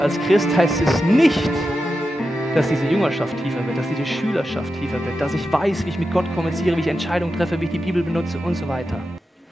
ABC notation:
X:1
M:12/8
L:1/16
Q:3/8=52
K:F
V:1 name="Cello"
F2 A c B2 A6 G2 A2 G2 E2 E2 G2 | G6 F12 z6 |]
V:2 name="Cello"
D6 F6 E6 C6 | C6 A,2 C2 E2 D6 C2 D2 C2 |]
V:3 name="Cello"
F,2 F,2 F,2 F,2 F,2 F,2 B,2 B,2 B,2 B,2 B,2 B,2 | A,2 A,2 A,2 A,2 A,2 A,2 A,2 A,2 A,2 A,2 A,2 A,2 |]
V:4 name="Cello" clef=bass
D,6 D,6 C,6 C,6 | F,,6 F,,6 F,,6 F,,6 |]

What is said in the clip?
als Christ, heißt es nicht, dass diese Jüngerschaft tiefer wird, dass diese Schülerschaft tiefer wird, dass ich weiß, wie ich mit Gott kommuniziere, wie ich Entscheidungen treffe, wie ich die Bibel benutze und so weiter.